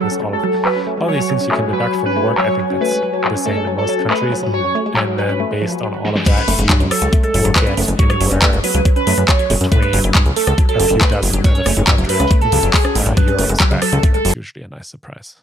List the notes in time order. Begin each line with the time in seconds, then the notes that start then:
Already playing: F#4 C#5 G#5
0.00 F#3 A4, closed hi-hat
0.11 C#4, closed hi-hat
0.22 A3, closed hi-hat
0.33 G#3 A4, closed hi-hat
0.44 F#3, closed hi-hat
0.54 F#3, closed hi-hat
0.65 F#3 B4, clap, closed hi-hat
0.76 C#4, closed hi-hat
0.87 A3, closed hi-hat
0.98 G#3, closed hi-hat
1.08 F#3 C#5, closed hi-hat
1.19 F#3, closed hi-hat
1.30 F#3, closed hi-hat
1.41 C#4, closed hi-hat
1.52 A3, clap, closed hi-hat
1.62 G#3, closed hi-hat
1.73 F#3 B4, closed hi-hat
1.84 F#3, closed hi-hat
1.95 F#3, closed hi-hat
2.05 C#4 B4, closed hi-hat
2.16 A3, closed hi-hat
2.27 G#3, closed hi-hat
2.38 F#3 C#5, clap, closed hi-hat
2.49 F#3, closed hi-hat
2.59 F#3, closed hi-hat
2.70 C#4, closed hi-hat
2.81 A3 B4, closed hi-hat
2.92 G#3, closed hi-hat
3.03 F#3, closed hi-hat
3.13 F#3, closed hi-hat
3.24 F#3, clap, closed hi-hat
3.35 C#4, closed hi-hat
3.46 A3 A4, closed hi-hat
3.57 G#3, closed hi-hat
3.67 F#3, closed hi-hat
3.78 F#3 A4, closed hi-hat
3.89 F#3, closed hi-hat
4.00 C#4, closed hi-hat
4.11 A3 B4, clap, closed hi-hat
4.21 G#3, closed hi-hat
4.32 F#3, closed hi-hat
4.43 F#3, closed hi-hat
4.54 F#3 C#5, closed hi-hat
4.64 C#4, closed hi-hat
4.75 A3, closed hi-hat
4.86 G#3, closed hi-hat
4.97 F#3, clap, closed hi-hat
5.08 F#3, closed hi-hat
5.18 F#3 B4, closed hi-hat
5.29 C#4, closed hi-hat
5.40 A3
5.51 G#3
5.62 F3
5.72 F#3
5.83 F#3
5.94 F#4
6.05 G#3, snare
6.16 G#3, snare
6.26 F#3 B4, kick, cross-stick, closed hi-hat, crash
6.37 C#4, closed hi-hat
6.48 F#1 A3, open hi-hat
6.59 F#1 G#3, closed hi-hat
6.69 F#3, kick, clap, closed hi-hat
6.80 C#2 F#3, closed hi-hat
6.91 F#3 A4, cross-stick, open hi-hat
7.02 C#2 C#4, closed hi-hat
7.13 A3, kick, closed hi-hat
7.23 G#3 A4, closed hi-hat
7.34 F#1 F#3, open hi-hat
7.45 F#1 F#3, cross-stick, closed hi-hat
7.56 F#3 B4, kick, clap, closed hi-hat
7.67 B3 C#4, closed hi-hat
7.77 F#1 A3 B3, open hi-hat
7.88 F#1 G#3, closed hi-hat
7.99 F#3 C#5, kick, closed hi-hat
8.10 F#3, cross-stick, closed hi-hat
8.21 F#1 F#3 C#4, open hi-hat
8.31 F#1 C#4, closed hi-hat
8.42 A3, kick, clap, closed hi-hat
8.53 F#1 G#3, closed hi-hat
8.64 F#3 B3 B4, open hi-hat
8.75 C#2 F#3 B3, closed hi-hat
8.85 F#3, kick, closed hi-hat
8.96 C#4 B4, closed hi-hat
9.07 F#2 A3, open hi-hat
9.18 F#2 G#3 A3, closed hi-hat
9.28 F#3 C#5, kick, cross-stick, clap, closed hi-hat
9.39 F#3, closed hi-hat
9.50 F#1 F#3, open hi-hat
9.61 F#2 C#4, closed hi-hat
9.72 A3 B4, kick, closed hi-hat
9.82 G#3, cross-stick, closed hi-hat
9.93 F#1 F#3, open hi-hat
10.04 F#1 F#3, closed hi-hat
10.15 F#3, kick, clap, closed hi-hat
10.26 C#2 C#4, closed hi-hat
10.36 A3 A4, open hi-hat
10.47 C#2 G#3, cross-stick, closed hi-hat
10.58 F#3, kick, closed hi-hat
10.69 F#3 A4, closed hi-hat
10.80 F#1 F#3, open hi-hat
10.90 F#1 C#4, closed hi-hat
11.01 A3 B4, kick, cross-stick, clap, closed hi-hat
11.12 G#3 B3, closed hi-hat
11.23 F#1 F#3 B3, open hi-hat
11.34 F#1 F#3, closed hi-hat
11.44 F#3 C#5, kick, closed hi-hat
11.55 C#4, closed hi-hat
11.66 F#1 A3 C#4, cross-stick, open hi-hat
11.77 F#1 G#3 C#4, closed hi-hat
11.87 F#3, kick, clap, closed hi-hat
11.98 F#1 F#3 A3, closed hi-hat
12.09 F#3 B4, open hi-hat
12.20 C#2 C#4, cross-stick, closed hi-hat
12.31 A3, kick, closed hi-hat
12.41 G#3 A4, closed hi-hat
12.52 C#2 F#3, open hi-hat
12.63 F#1 F#3, closed hi-hat
12.74 F#3 G#4, kick, clap, open hi-hat
12.85 C#4, cross-stick, closed hi-hat
12.95 A1 A3, open hi-hat
13.06 A1 G#3, closed hi-hat
13.17 F#3 B4, kick, cross-stick, closed hi-hat
13.28 C#4, closed hi-hat
13.39 F#1 A3, open hi-hat
13.49 F#1 G#3, closed hi-hat
13.60 F#3, kick, clap, closed hi-hat
13.71 C#2 F#3, closed hi-hat
13.82 F#3 A4, cross-stick, open hi-hat
13.93 C#2 C#4, closed hi-hat
14.03 A3, kick, closed hi-hat
14.14 G#3 A4, closed hi-hat
14.25 F#1 F#3, open hi-hat